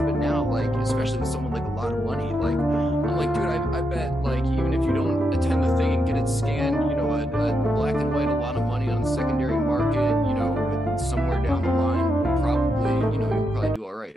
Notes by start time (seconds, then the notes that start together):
Already playing: E4
0.00 D2 D3 D4 D5
0.14 F3 D4 F4 A4
0.29 F3 F4 A4
0.43 A1 C4
0.59 C3 C4 C5
0.74 C3 C4 C5
0.89 C3 C4 C5
1.20 D2 F#3 F#4 A4
1.51 F#3 F#4 A4
1.65 G1
1.82 A#2 A#3 A#4
1.98 A3
2.12 D3 D4 F4
2.29 E4
2.42 D2 A#2 A#3 A#4
2.58 D3 D4 F4
2.73 D3 D4 F4
2.88 D2 D4
3.03 A2 A3 F4 A4
3.19 A2 A3 A4
3.35 A2 A3 A4
3.64 C#2 F3 F4 G#4
3.95 F3 F4 G#4
4.10 C2
4.26 C3 C4 C5
4.43 C4
4.58 E3 E4 G4
4.73 E4
4.88 G2 C3 C4 C5
5.04 E3 D4 E4 G4
5.20 E3 E4 G4
5.34 E2 C4
5.50 A#2 A#3 C4 A#4
5.65 A#2 A#3 A#4
5.81 A#2 A#3 A#4
6.09 A1 C#3 A#3 F4
6.42 C#3 C#4 F4
6.56 D2 C#4
6.72 D3 D4 D#4 D5
6.89 D4
7.03 F3 F4 A4
7.33 A1 D3 D4 D5
7.48 F3 C4 F4 A4
7.63 F3 A3 F4 A4
7.79 D2
7.94 D3 D4 D5
8.11 D3 D4 D5
8.26 D3 D4 D5
8.55 A1 F3 F4 A4
8.87 F3 F4 A4
9.01 D2 D4
9.17 D3 C4 D4 D5
9.48 A3 E4 A4 A5
9.63 D4
9.78 A1 D3 D4 E4 D5
9.94 D4
10.09 A3 A4 A5
10.24 G1 C4
10.40 F3 F4 F5
10.55 D3 A3 D4 D5
10.71 A3
10.86 F3 F4 F5
11.01 C2
11.16 E3 E4 E5
11.32 G3 G4 G5
11.47 F2 C#4
11.63 F3 C4 F4 F5
11.93 C4 E4 C5 C6
12.10 D4
12.24 C2 F3 E4 F4 F5
12.41 D4
12.55 C4 C5 C6
12.70 A1 C4
12.85 G3 G4 G5
13.01 D#3 A3 D#4 D#5
13.18 A3
13.31 G3 G4 G5
13.46 G#1
13.62 D#3 D#4 D#5